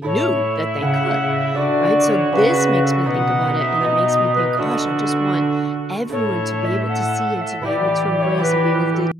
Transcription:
0.02 A2 A3 E4 A4 C#5
0.56 E5
0.82 C#3 F#5
1.33 E5
1.54 D3 A3 F#4 D5
2.09 C#5
2.33 C#3 B4
2.84 A4
3.05 B2 B3 D#4 F#4 F#5
3.59 E5
3.80 B2 B3 D#4 F#4 D#5
4.34 B4
4.56 D3 A3 D4 F#4 A4
6.09 A2 A3 E4 A4 C#5
6.65 E5
6.89 F#5
7.41 E5
7.62 E3 B3 E4 G4
7.66 D5
8.17 D5
8.22 C#5
8.38 B3 E4 G4
8.42 B4
8.93 A4

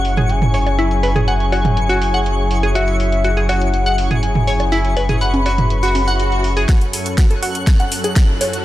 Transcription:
Already playing: F#1 F#3 C#4 E4 G#4 F#5 C#6
0.05 open hi-hat
0.17 G#4, closed hi-hat, mid tom
0.29 G#5, closed hi-hat
0.42 mid tom
0.54 C#5, open hi-hat
0.66 closed hi-hat, high bongo
0.79 E4, closed hi-hat
0.91 closed hi-hat
1.03 B4, open hi-hat
1.16 G#4, closed hi-hat, mid tom
1.28 F#5 G#5, closed hi-hat
1.40 closed hi-hat
1.52 F#4, open hi-hat, high bongo
1.65 closed hi-hat, mid tom
1.77 closed hi-hat
1.89 F#4, closed hi-hat
2.02 open hi-hat
2.14 F#5, closed hi-hat
2.26 closed hi-hat
2.51 open hi-hat
2.63 G#4, closed hi-hat
2.75 F#4 E5, closed hi-hat
2.88 closed hi-hat
3.00 open hi-hat
3.12 closed hi-hat
3.24 F#4, closed hi-hat
3.37 G#4, closed hi-hat
3.49 F#4 F#5, open hi-hat, high bongo
3.62 closed hi-hat
3.74 closed hi-hat
3.86 F#5, closed hi-hat
3.98 open hi-hat
4.11 G#4, closed hi-hat, mid tom
4.23 G#5, closed hi-hat
4.35 mid tom
4.47 C#5, open hi-hat
4.60 closed hi-hat, high bongo
4.72 E4, closed hi-hat
4.85 closed hi-hat
4.97 B4, open hi-hat, high bongo
5.09 G#4, closed hi-hat, mid tom
5.21 F#5 B5, closed hi-hat
5.34 closed hi-hat, high conga
5.46 F#4, open hi-hat, high bongo
5.58 closed hi-hat, mid tom
5.70 closed hi-hat, swell
5.83 F#4, closed hi-hat
5.95 open hi-hat, high conga
6.08 F#5, closed hi-hat
6.20 closed hi-hat
6.32 closed hi-hat
6.44 open hi-hat
6.57 G#4, closed hi-hat
6.69 F#2 F#3 C#4 F#4 A4 F#6, kick, snare, closed hi-hat, riser
6.81 closed hi-hat
6.93 open hi-hat
7.06 closed hi-hat
7.18 F#4, kick, snare, closed hi-hat
7.30 A4, closed hi-hat
7.43 F#4, open hi-hat
7.55 closed hi-hat
7.67 kick, snare, closed hi-hat
7.80 F#5, closed hi-hat
7.92 open hi-hat
8.04 G#4, closed hi-hat
8.16 kick, snare, closed hi-hat
8.41 C#5, open hi-hat
8.53 closed hi-hat

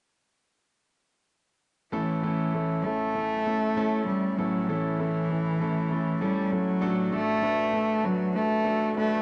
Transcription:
1.92 A1 A2 E3 A3 C#4 E4 A4
2.23 A3 C#4 E4 A4
2.53 A3 C#4 E4 A4
2.84 A3 C#4 E4 A4
3.15 A3 C#4 E4 A4
3.46 A3 C#4 E4 A4
3.76 A3 C#4 E4 A4
4.06 G3 A3 C#4 E4 A4
4.38 A1 A2 F#3 A3 C#4 E4 A4
4.68 E3 A3 C#4 E4 A4
4.99 A3 C#4 E4 A4
5.30 A3 C#4 E4 A4
5.60 A3 C#4 E4 A4
5.91 A3 C#4 E4 A4
6.21 G3 A3 C#4 E4 A4
6.51 F#3 A3 C#4 E4 A4
6.81 A1 A2 A3 D4 F#4 A4
7.11 A3 D4 F#4 A4
7.42 A3 D4 F#4 B4
7.73 A3 D4 F#4 A4
8.04 F#3 A3 D4 F#4 B4
8.34 A3 D4 F#4 B4
8.64 A3 D4 F#4 A4
8.96 A3 D4 F#4 B4

